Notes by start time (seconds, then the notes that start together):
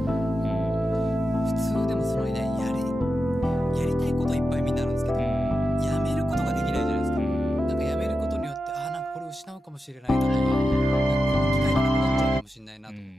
Already playing: A3 C4 E4 A4 B4 C5
0.07 A1 A2 A3 C4 E4 A4 E5
0.50 A3 C4 E4 A4
0.92 A3 C4 E4 A4
1.34 A3 C4 E4 A4
1.75 A3 C4 E4 G4
2.17 C2 A3 C4 E4 A4
2.59 A3 C4 E4 A4 C5
3.00 F1 A3 C4 E4 A4 B4
3.42 E1 E3 B3 D4 E4 G4
3.84 B3 D4 E4 G4
4.25 B3 D4 E4 G4 D5
4.67 B3 D4 E4 G4
5.08 B3 D4 E4 G4 E5
5.50 G1 B3 D4 E4 G4
5.91 B3 D4 E4 G4
6.33 C2 E3 B3 D4 A4 F5
6.75 D2 D3 C4 D4 F4 A4
7.16 C4 D4 F4 G4 D5
7.58 C4 D4 F4 B4 E5
8.00 C4 D4 F4 A4
8.43 F5
10.09 C2 C3 D3 C4 D4 E4 G4 C5 C6
10.51 C4 D4 E4 G4 D5
10.72 C2
10.93 C4 D4 E4 G4
11.34 G1 C4 D4 E4 G4
11.75 C2 C4 D4 E4 G4 E5
12.18 C4 D4 E4 G4